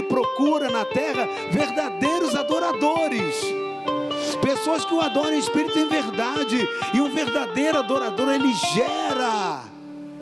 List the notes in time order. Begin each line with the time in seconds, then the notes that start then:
Already playing: G4
0.24 C5
0.46 D5
0.69 C5
0.91 A4
1.14 G4
1.37 A4
1.60 G4
2.05 C5
2.28 D5
2.51 C5
2.74 A4
2.96 G4
3.19 A4
3.42 G4
3.88 C5
4.11 D5
4.33 C5
4.55 A4
4.78 G4
5.02 G4
5.23 A4
5.47 A#4
5.68 A4
5.91 G4
6.14 G4
6.36 A4
6.60 A#4
6.82 G4
7.05 A4
7.27 A#4
7.50 A4
7.73 G4
7.95 G4
8.18 A4
8.40 A#4
8.63 F4
8.87 G4
9.10 A4
9.33 G4